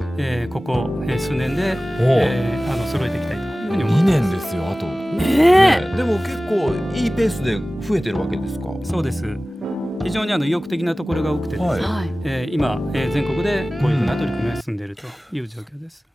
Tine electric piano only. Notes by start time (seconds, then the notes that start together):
Already playing: F3 C4 D4 E4 A4
0.73 F3 A3 B3 D4 G4
2.21 G3 C4 D4 E4 B4
3.69 G3 B3 C4 E4 A4
5.17 F3 C4 D4 A4 E5
6.65 F3 A3 B3 D4 G4
8.13 G3 C4 D4 E4 B4
9.61 G3 B3 C4 E4 A4
11.10 F3 C4 D4 E4 A4
12.58 F3 A3 B3 D4 G4
14.06 G3 C4 D4 B4 E5